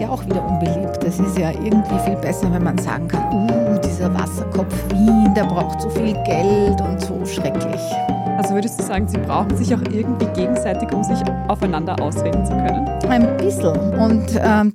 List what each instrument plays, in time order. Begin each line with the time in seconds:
Already playing: upright bass A#1, grand piano D3 D4 D5
0.13 high bongo, high conga
0.30 grand piano F3 F4 G#4, vibraphone G#5, high bongo, high conga
0.48 upright bass F2, vibraphone F5, high conga
0.66 grand piano D3 D4 D5, vibraphone D5, high bongo, high conga, low conga
0.83 grand piano F3 F4 G#4, high bongo, high conga
1.01 upright bass D#2, high bongo, low bongo, high conga
1.19 grand piano D#3 D#4 D#5, high bongo, high conga
1.36 high bongo, high conga
1.54 grand piano G3 G4 A#4, high bongo, high conga
1.72 vibraphone G5, high bongo, high conga
1.90 upright bass A#1, grand piano D#3 D#4 D#5, vibraphone F5, high conga
2.07 vibraphone C#5, high bongo, high conga
2.25 grand piano G3 G4 A#4, high bongo, high conga
2.42 upright bass A#1, high bongo, low bongo, high conga
2.60 grand piano D3 D4 D5, high bongo, high conga
2.78 grand piano D3 D4 D5, high bongo, high conga
2.96 high bongo, high conga
3.13 grand piano F3 F4 G#4, vibraphone G#5, high bongo, high conga
3.31 upright bass A#2, vibraphone F5, high conga
3.48 grand piano D3 D4 D5, vibraphone D5, high bongo, high conga, low conga
3.66 grand piano F3 F4 G#4, high bongo, high conga, low conga
3.84 upright bass F2, high bongo, low bongo, high conga
4.02 grand piano D#3 D#4 D#5, high bongo, high conga
4.19 high bongo, high conga
4.37 grand piano G#3 G#4 C5, high bongo, high conga
4.55 high bongo, high conga
4.72 upright bass A#1, grand piano D3 D4 D5, high conga
4.90 vibraphone F5, high bongo, high conga
5.07 grand piano F3 F4 G#4, vibraphone G5, high bongo
5.25 upright bass D#2, vibraphone G#5, low bongo, high conga
5.43 grand piano D#3 D#4 D#5, vibraphone A5, low bongo, high conga
5.61 grand piano D#3 D#4 D#5, vibraphone G5, high bongo, high conga
5.78 vibraphone A#4, high bongo, high conga
5.96 grand piano G3 G4 A#4, vibraphone C#5, high bongo, high conga
6.13 upright bass A#1, vibraphone F5, high conga
6.31 grand piano D#3 D#4 D#5, vibraphone G5, high bongo, high conga, low conga
6.48 grand piano G3 G4 A#4, high bongo, high conga, low conga
6.66 upright bass E2, high bongo, low bongo, high conga
6.84 grand piano E3 E4 E5, high bongo, high conga
7.02 high bongo, high conga
7.20 grand piano G3 G4 A#4, high bongo, high conga
7.37 vibraphone E5, high bongo, high conga
7.55 upright bass A#2, grand piano E3 E4 E5, high conga
7.72 high bongo, high conga
7.91 grand piano G3 G4 A#4, vibraphone F#5, high bongo, high conga
8.08 upright bass A#2, vibraphone G5, high bongo, low bongo, high conga
8.26 grand piano D3 D4 D5, high bongo, high conga
8.44 grand piano D3 D4 D5, high bongo, high conga
8.61 high bongo, high conga
8.79 grand piano F3 F4 G#4, high bongo, high conga
8.97 upright bass F2, high conga
9.14 grand piano D3 D4 D5, high bongo, high conga, low conga
9.32 grand piano F3 F4 G#4, high bongo, high conga, low conga
9.49 upright bass G2, high bongo, low bongo, high conga
9.67 grand piano B2 B3 B4, high bongo, high conga
9.85 high bongo, high conga
10.03 grand piano D#3 D#4 F4, high bongo, high conga
10.20 vibraphone D#5, high bongo, high conga
10.38 upright bass D#2, grand piano B2 B3 B4, high conga
10.55 high bongo, high conga
10.74 grand piano D#3 D#4 F4, vibraphone F5, high bongo, high conga
10.91 upright bass C2, vibraphone G5, high bongo, low bongo, high conga
11.09 grand piano C3 C4 C5, high bongo, high conga
11.27 grand piano C3 C4 C5, high bongo, high conga
11.45 high bongo, high conga
11.62 grand piano D#3 D#4 G4, high bongo, high conga
11.80 upright bass G2, high conga
11.97 grand piano C3 C4 C5, high bongo, high conga, low conga
12.15 grand piano D#3 D#4 G4, vibraphone D5, high bongo, high conga, low conga
12.33 upright bass C2, vibraphone F5, high bongo, low bongo, high conga
12.50 grand piano C3 C4 C5, vibraphone F#5, high bongo, high conga
12.68 vibraphone G5, high bongo, high conga
12.86 grand piano D#3 D#4 G4, vibraphone F5, high bongo, high conga
13.03 vibraphone D#5, high bongo, high conga
13.21 upright bass G2, grand piano C3 C4 C5, vibraphone C#5, high conga
13.39 vibraphone D5, high bongo, high conga
13.57 grand piano D#3 D#4 G4, high bongo, high conga
13.74 upright bass F2, high bongo, low bongo, high conga
13.92 grand piano C3 C4 C5, high bongo, high conga
14.10 grand piano C3 C4 C5, high bongo, high conga
14.28 high bongo, high conga
14.45 grand piano D#3 D#4 F4, high bongo, high conga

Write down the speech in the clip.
ja auch wieder unbeliebt. Das ist ja irgendwie viel besser, wenn man sagen kann, uh, dieser Wasserkopf Wien, der braucht so viel Geld und so schrecklich. Also würdest du sagen, sie brauchen sich auch irgendwie gegenseitig, um sich aufeinander ausreden zu können? Ein bisschen. Und ähm,